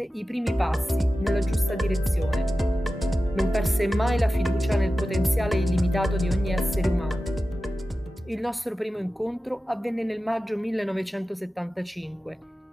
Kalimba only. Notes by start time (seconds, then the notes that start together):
0.47 G4 C5
0.74 B4 D5
1.27 C5 E5
1.69 B4 D5
1.80 A4 C5
2.22 B4 D5
2.33 C5 E5
2.59 A4 C5
2.86 B4 D5
3.01 A4 C5
3.13 F4 A4
3.39 F4 A4
3.55 E4 G4
3.81 F4 A4
4.08 F4 A4
4.45 G4 C5
4.72 G4 C5
4.98 B4 D5
5.51 C5 E5
5.94 B4 D5
6.04 A4 C5
6.46 B4 D5
6.58 C5 E5
6.84 G4 B4
7.11 B4 D5
7.26 G4 B4
7.37 E4 A4
7.64 F4 A4
7.80 E4 G4
8.06 F4 A4
8.33 F4 A4
8.70 G4 B4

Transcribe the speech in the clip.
i primi passi nella giusta direzione. Non perse mai la fiducia nel potenziale illimitato di ogni essere umano. Il nostro primo incontro avvenne nel maggio 1975,